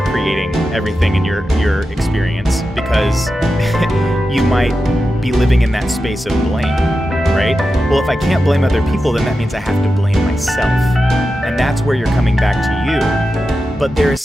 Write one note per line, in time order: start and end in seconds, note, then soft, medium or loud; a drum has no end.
0.00 1.79 A4 medium
0.00 1.79 C5 medium
0.05 0.52 D2 medium
0.05 0.29 D3 medium
0.05 0.29 A3 medium
0.05 0.29 C4 medium
0.05 0.29 F#4 medium
0.05 0.30 A4 medium
0.05 ride medium
0.53 1.00 E2 medium
0.53 0.66 D3 medium
0.53 0.66 A3 medium
0.53 0.66 C4 medium
0.53 0.67 F#4 medium
0.53 0.67 A4 medium
0.53 snare medium
0.53 hi-hat pedal medium
0.53 ride medium
0.86 ride soft
1.00 1.48 F#2 medium
1.00 1.25 D3 soft
1.00 1.25 A3 medium
1.00 1.25 C4 medium
1.00 1.25 F#4 medium
1.00 1.25 A4 medium
1.00 ride medium
1.49 1.80 D2 medium
1.49 1.62 D3 medium
1.49 1.62 A3 medium
1.49 1.62 C4 medium
1.49 1.63 F#4 medium
1.49 1.63 A4 medium
1.49 snare medium
1.49 hi-hat pedal medium
1.49 ride medium
1.82 muted upright bass stroke soft
1.82 ride soft
1.97 2.44 A1 medium
1.97 2.21 E3 medium
1.97 2.21 G3 medium
1.97 2.21 C4 medium
1.97 2.21 E4 medium
1.97 2.22 A4 medium
1.97 ride medium
2.45 2.92 C2 medium
2.45 2.58 E3 medium
2.45 2.58 G3 medium
2.45 2.58 C4 medium
2.45 2.59 E4 medium
2.45 2.59 A4 medium
2.45 snare medium
2.45 hi-hat pedal soft
2.45 ride medium
2.78 3.24 C5 medium
2.78 3.28 E5 loud
2.93 3.24 B1 medium
2.93 3.17 E3 medium
2.93 3.17 G3 medium
2.93 3.17 C4 medium
2.93 3.18 E4 medium
2.93 3.18 A4 medium
2.93 ride medium
3.26 3.72 B4 medium
3.26 3.73 D5 loud
3.26 muted upright bass stroke soft
3.41 3.89 A1 medium
3.41 3.54 E3 medium
3.41 3.54 G3 medium
3.41 3.54 C4 medium
3.41 3.54 E4 medium
3.41 3.54 A4 medium
3.41 snare medium
3.41 hi-hat pedal medium
3.41 ride medium
3.73 3.88 G3 medium
3.73 3.88 B3 medium
3.73 3.88 D4 medium
3.73 3.88 F#4 medium
3.73 3.89 G4 medium
3.73 3.89 A4 medium
3.73 3.88 C5 medium
3.73 ride soft
3.89 4.36 G1 medium
3.89 4.13 D3 medium
3.89 4.13 F#3 medium
3.89 4.13 B3 medium
3.89 4.13 D4 medium
3.89 5.30 G4 medium
3.89 4.14 G4 medium
3.89 5.30 B4 medium
3.89 ride medium
4.36 4.84 F#1 medium
4.36 4.49 D3 medium
4.36 4.50 F#3 medium
4.36 4.50 B3 medium
4.36 4.50 D4 medium
4.36 4.50 G4 medium
4.36 snare medium
4.36 hi-hat pedal medium
4.36 ride medium
4.69 4.84 G3 medium
4.69 4.84 B3 medium
4.69 4.84 D4 medium
4.69 4.84 F#4 medium
4.69 4.85 G4 medium
4.69 ride soft
4.85 5.32 A1 medium
4.85 5.09 D3 medium
4.85 5.09 F#3 medium
4.85 5.09 B3 medium
4.85 5.09 D4 medium
4.85 5.09 G4 medium
4.85 ride medium
5.32 5.64 B1 medium
5.32 5.45 D3 medium
5.32 5.45 F#3 medium
5.32 5.46 B3 medium
5.32 5.46 D4 medium
5.32 5.46 G4 medium
5.32 snare medium
5.32 hi-hat pedal medium
5.32 ride medium
5.66 muted upright bass stroke soft
5.66 ride soft
5.81 6.28 C2 medium
5.81 6.05 C3 medium
5.81 6.05 G3 medium
5.81 6.05 B3 medium
5.81 6.05 E4 medium
5.81 6.05 G4 medium
5.81 ride medium
6.29 6.76 D2 loud
6.29 6.42 C3 medium
6.29 6.42 G3 medium
6.29 6.42 B3 medium
6.29 6.43 E4 medium
6.29 6.43 G4 medium
6.29 snare medium
6.29 hi-hat pedal medium
6.29 ride medium
6.62 7.08 E5 medium
6.62 7.12 G5 loud
6.62 ride medium
6.77 7.25 E2 medium
6.77 7.00 C3 medium
6.77 7.01 G3 medium
6.77 7.01 B3 medium
6.77 7.01 E4 medium
6.77 7.01 G4 medium
6.77 ride medium
7.10 7.24 G3 medium
7.10 7.24 B3 medium
7.10 7.24 C4 medium
7.10 7.24 E4 medium
7.10 7.25 G4 medium
7.10 7.55 C5 medium
7.10 7.61 E5 loud
7.24 7.73 G2 medium
7.24 7.37 C3 medium
7.24 7.38 G3 medium
7.24 7.38 B3 medium
7.24 7.38 E4 medium
7.24 7.38 G4 medium
7.24 snare medium
7.24 hi-hat pedal soft
7.24 ride medium
7.58 7.72 A3 medium
7.58 7.72 C4 medium
7.58 7.73 D4 medium
7.58 7.73 F#4 medium
7.58 7.73 A4 medium
7.58 7.73 B4 medium
7.58 7.73 D5 medium
7.58 ride soft
7.73 8.21 D2 medium
7.73 7.97 D3 medium
7.73 7.97 A3 medium
7.73 7.97 C4 medium
7.73 7.97 F#4 medium
7.73 7.98 A4 medium
7.73 9.14 A4 medium
7.73 9.15 C5 medium
7.73 ride medium
8.21 8.68 F#2 loud
8.21 8.34 D3 medium
8.21 8.34 A3 medium
8.21 8.35 C4 medium
8.21 8.35 F#4 medium
8.21 8.35 A4 medium
8.21 snare medium
8.21 hi-hat pedal medium
8.21 ride medium
8.54 8.68 A3 medium
8.54 8.68 C4 medium
8.54 8.69 D4 medium
8.54 8.69 F#4 medium
8.54 8.69 A4 medium
8.54 ride soft
8.70 9.17 D2 medium
8.70 8.93 D3 medium
8.70 8.93 A3 medium
8.70 8.93 C4 medium
8.70 8.94 F#4 medium
8.70 8.94 A4 medium
8.70 ride medium
9.18 9.49 A2 medium
9.18 9.30 D3 medium
9.18 9.31 A3 medium
9.18 9.31 C4 medium
9.18 9.31 F#4 medium
9.18 9.31 A4 medium
9.18 snare medium
9.18 hi-hat pedal medium
9.18 ride medium
9.50 muted upright bass stroke soft
9.50 ride soft
9.66 10.13 G2 medium
9.66 9.90 G3 medium
9.66 9.95 A3 medium
9.66 9.96 B3 medium
9.66 9.90 B3 medium
9.66 9.96 D4 medium
9.66 9.90 D4 medium
9.66 9.96 G4 medium
9.66 9.96 A4 medium
9.66 9.90 A4 medium
9.66 ride medium
10.14 10.44 D2 medium
10.14 10.26 G3 medium
10.14 10.88 A3 medium
10.14 10.88 B3 medium
10.14 10.27 B3 medium
10.14 10.89 D4 medium
10.14 10.27 D4 medium
10.14 10.89 G4 medium
10.14 10.27 A4 medium
10.14 10.89 A4 medium
10.14 snare medium
10.14 hi-hat pedal medium
10.14 ride medium
10.47 10.92 F#5 medium
10.47 10.97 A5 loud
10.47 muted upright bass stroke soft
10.47 ride soft
10.62 11.08 B1 medium
10.62 10.85 G3 medium
10.62 10.86 B3 medium
10.62 10.86 D4 medium
10.62 10.86 A4 medium
10.62 ride medium
10.96 11.40 E5 medium
10.96 11.44 G5 loud
11.10 11.56 D2 medium
11.10 11.22 G3 medium
11.10 11.22 B3 medium
11.10 11.23 D4 medium
11.10 11.23 A4 medium
11.10 snare medium
11.10 hi-hat pedal medium
11.10 ride medium
11.43 11.58 B4 medium
11.43 11.57 D5 medium
11.58 12.04 A1 medium
11.58 11.81 E3 medium
11.58 11.81 G3 medium
11.58 11.81 C#4 medium
11.58 11.82 E4 medium
11.58 11.82 A4 medium
11.58 ride medium
12.05 12.52 B1 medium
12.05 12.17 E3 medium
12.05 12.18 G3 medium
12.05 12.18 C#4 medium
12.05 12.18 E4 medium
12.05 12.18 A4 medium
12.05 snare medium
12.05 hi-hat pedal medium
12.05 ride medium
12.38 12.83 F#5 medium
12.38 12.83 A5 loud
12.38 ride soft
12.53 13.00 C#2 medium
12.53 12.77 E3 medium
12.53 12.77 G3 medium
12.53 12.77 C#4 medium
12.53 12.77 E4 medium
12.53 12.77 A4 medium
12.53 ride medium
12.88 13.32 E5 medium
12.88 13.37 G5 loud
13.01 13.48 A1 medium
13.01 13.14 E3 medium
13.01 13.14 G3 medium
13.01 13.14 C#4 medium
13.01 13.14 E4 medium
13.01 13.14 A4 medium
13.01 snare medium
13.01 hi-hat pedal medium
13.01 ride medium
13.33 13.47 A3 medium
13.33 13.47 C4 medium
13.33 13.48 D4 medium
13.33 13.48 F#4 medium
13.33 13.48 A4 medium
13.33 13.49 C#5 medium
13.33 13.49 E5 medium
13.33 ride soft
13.48 13.96 D2 medium
13.48 13.72 D3 medium
13.48 13.72 A3 medium
13.48 13.72 C4 medium
13.48 13.73 F#4 medium
13.48 13.73 A4 medium
13.48 ride medium
13.96 14.17 E2 loud
13.96 14.09 D3 medium
13.96 14.09 A3 medium
13.96 14.09 C4 medium
13.96 14.10 F#4 medium
13.96 14.10 A4 medium
13.96 snare medium
13.96 hi-hat pedal medium
13.96 ride medium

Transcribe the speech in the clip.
creating everything in your your experience because you might be living in that space of blame, right? Well, if I can't blame other people, then that means I have to blame myself. And that's where you're coming back to you. But there is